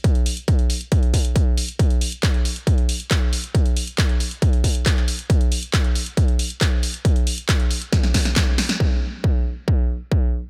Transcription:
\new DrumStaff \with { instrumentName = "Drums" } \drummode { \time 4/4 \tempo 4 = 137 <hh bd>16 hh16 hho16 hh16 <hh bd>16 hh16 hho16 hh16 <hh bd>16 hh16 <hho bd>16 hh16 <hh bd>8 hho16 hh16 | <hh bd>16 hh16 hho16 hh16 <hc hh bd>16 hh16 hho16 hh16 <hh bd>16 hh16 hho16 hh16 <hc hh bd>8 hho16 hh16 | <hh bd>16 hh16 hho16 hh16 <hc hh bd>16 hh16 hho16 hh16 <hh bd>16 hh16 <hho bd>16 hh16 <hc hh bd>16 hc16 hho16 hh16 | <hh bd>16 hh16 hho16 hh16 <hc hh bd>16 hh16 hho16 hh16 <hh bd>16 hh16 hho16 hh16 <hc hh bd>8 hho16 hh16 |
<hh bd>16 hh16 hho16 hh16 <hc hh bd>16 hh16 hho16 hh16 <hh bd sn>16 <hh sn>16 <hho bd sn>16 <hh sn>16 <hc hh bd sn>8 <hho sn>16 <hh sn>16 | <cymc bd>4 bd4 bd4 bd4 | }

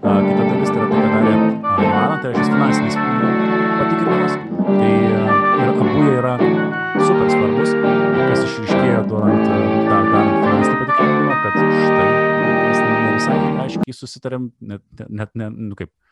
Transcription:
<<
  \new Staff \with { instrumentName = "Bandoneon" } { \time 4/4 \key d \phrygian \tempo 4 = 104 r4 <d' d''>16 <d' d''>16 <c' c''>8 <d' d''>16 <ees' ees''>8 <d' d''>8 <fis' fis''>16 <fis' fis''>8 | <d' d''>16 <bes bes'>16 <c' c''>8 <a a'>2~ <a a'>8 r8 | r4 <d' d''>16 <d' d''>16 <c' c''>8 <d' d''>16 <ees' ees''>8 <d' d''>8 <fis' fis''>16 <fis' fis''>8 | <d' d''>16 <bes bes'>16 <c' c''>8 <bes bes'>2~ <bes bes'>8 r8 |
r4 <d' d''>16 <d' d''>16 <cis' cis''>8 <d' d''>16 <ees' ees''>8 <d' d''>8. <ees' ees''>8~ | <ees' ees''>2. r4 | }
  \new Staff \with { instrumentName = "String section" } { \time 4/4 \key d \phrygian <g' a'>4. <bes g' a'>8 <c' ees' a'>8 r8 <c' ees' a'>8 r8 | <a d' fis'>4. <a d' fis'>4. <a d' fis'>8 r8 | <bes d' g'>4. <bes d' g'>8 <a d' fis'>8 r8 <a d' fis'>8 r8 | <bes ees' g'>4. <bes ees' g'>8 <c' e' g'>8 r8 <c' e' g'>8 r8 |
<a cis' g'>4. <a cis' g'>8 <c' d' g'>8 r8 <c' d' fis'>8 r8 | <bes ees' g'>4. <bes ees' g'>4. <bes ees' g'>8 r8 | }
  \new Staff \with { instrumentName = "Grand piano" } { \clef bass \time 4/4 \key d \phrygian <g,, g, d a bes g'>4. <d, d a bes g'>8 <a,, a, ees a c' a'>8 r8 <ees,, ees, ees a c' a'>8 r8 | <d, d fis a fis'>4. <a,, a, d fis a fis'>4. <d, d fis a fis'>8 r32 e,32 f,32 fis,32 | <g,, g, d g bes g'>4. <d, d g bes g'>8 <d, d fis a fis'>8 r8 <a,, a, d fis a fis'>8 r8 | <ees, ees g bes g'>4. <bes,, bes, ees g bes g'>8 <c, c e g c' g'>8 r8 <g,, g, e g c' g'>8 r32 fis,,32 g,,32 aes,,32 |
<a,, a, e a cis' g'>4. <e,, e, e a cis' g'>8 <d, d a c' g'>8 r8 <d, d a c' fis'>8 r8 | <ees, ees g bes g'>4. <bes,, bes, ees g bes g'>4. <ees, ees g bes g'>8 r32 e,32 f,32 r32 | }
  \new Staff \with { instrumentName = "Double bass" } { \clef bass \time 4/4 \key d \phrygian g,,4. d,8 a,,8 r8 ees,8 r8 | d,4. a,,4. d,8 f,,8 | g,,4. d,8 d,8 r8 a,,8 r8 | ees,4. bes,,8 c,8 r8 g,,8 g,,8 |
a,,4. e,,8 d,8 r8 d,8 r8 | ees,4. bes,,4. ees,8 f,,8 | }
>>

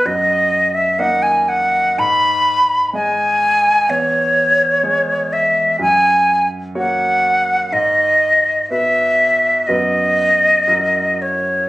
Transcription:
<<
  \new Staff \with { instrumentName = "Flute" } { \time 4/4 \key gis \minor \tempo 4 = 62 dis''8. e''16 fis''16 gis''16 fis''8 b''4 gis''4 | cis''4. e''8 gis''8. r16 fis''4 | dis''4 e''4 dis''4. cis''8 | }
  \new Staff \with { instrumentName = "Grand piano" } { \time 4/4 \key gis \minor fis,4 <ais dis' dis''>4 gis,4 <gis gis' dis''>4 | e,4 <gis gis' cis''>4 fis,4 <ais fis' cis''>4 | gis,4 <b fis' b'>4 <fis, b fis' b'>4 <fis, e' fis' ais'>4 | }
>>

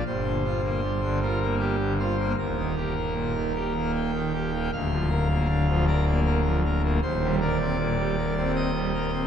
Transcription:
<<
  \new Staff \with { instrumentName = "Pipe organ" } { \time 3/4 \key bes \major \tempo 4 = 78 c''4. bes'8 g'8 c''8 | bes'2 g''4 | f''4. d''8 bes'8 r8 | c''8 d''4. ees''4 | }
  \new Staff \with { instrumentName = "Pipe organ" } { \clef bass \time 3/4 \key bes \major << { g,16 d16 f'16 bes16 g16 d16 f'16 bes8 d16 f'16 bes16 | ees,16 ees16 g'16 bes16 bes,16 ees16 g'16 bes8 ees16 g'16 bes16 | d,16 f16 bes'16 bes16 d16 f16 bes'16 bes8 f16 bes'16 bes16 | ees,16 g16 bes'16 c'16 bes,16 g16 bes'16 c'8 g16 bes'16 c'16 | } \\ { g,,2. | ees,,2. | d,,2. | ees,,2. | } >> }
>>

